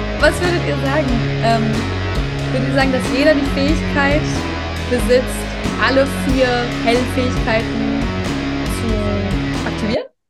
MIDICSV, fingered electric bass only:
0, 0, Header, 1, 2, 480
1, 0, Start_track
1, 0, Key_signature, 4, "minor"
1, 0, Tempo, 650054
1, 808, Time_signature, 4, 2, 24, 8
1, 7344, End_track
2, 0, Start_track
2, 0, Title_t, "Fingered electric bass"
2, 0, Program_c, 0, 33
2, 0, Note_on_c, 0, 32, 85
2, 133, Note_off_c, 0, 32, 0
2, 152, Note_on_c, 0, 28, 94
2, 313, Note_off_c, 0, 28, 0
2, 324, Note_on_c, 0, 37, 99
2, 776, Note_off_c, 0, 37, 0
2, 804, Note_on_c, 0, 25, 97
2, 1257, Note_off_c, 0, 25, 0
2, 1286, Note_on_c, 0, 30, 104
2, 1575, Note_off_c, 0, 30, 0
2, 1596, Note_on_c, 0, 25, 98
2, 2048, Note_off_c, 0, 25, 0
2, 2077, Note_on_c, 0, 30, 100
2, 2236, Note_off_c, 0, 30, 0
2, 2249, Note_on_c, 0, 25, 105
2, 2537, Note_off_c, 0, 25, 0
2, 2557, Note_on_c, 0, 30, 105
2, 3009, Note_off_c, 0, 30, 0
2, 3036, Note_on_c, 0, 25, 108
2, 3196, Note_off_c, 0, 25, 0
2, 3204, Note_on_c, 0, 28, 91
2, 3658, Note_off_c, 0, 28, 0
2, 3689, Note_on_c, 0, 32, 86
2, 4140, Note_off_c, 0, 32, 0
2, 4168, Note_on_c, 0, 30, 97
2, 4620, Note_off_c, 0, 30, 0
2, 4651, Note_on_c, 0, 25, 99
2, 5101, Note_off_c, 0, 25, 0
2, 5129, Note_on_c, 0, 30, 94
2, 5417, Note_off_c, 0, 30, 0
2, 5440, Note_on_c, 0, 25, 100
2, 5890, Note_off_c, 0, 25, 0
2, 5919, Note_on_c, 0, 30, 89
2, 6077, Note_off_c, 0, 30, 0
2, 6094, Note_on_c, 0, 25, 94
2, 6380, Note_off_c, 0, 25, 0
2, 6399, Note_on_c, 0, 30, 89
2, 6849, Note_off_c, 0, 30, 0
2, 6880, Note_on_c, 0, 25, 100
2, 7037, Note_off_c, 0, 25, 0
2, 7055, Note_on_c, 0, 28, 93
2, 7344, Note_off_c, 0, 28, 0
2, 7344, End_track
0, 0, End_of_file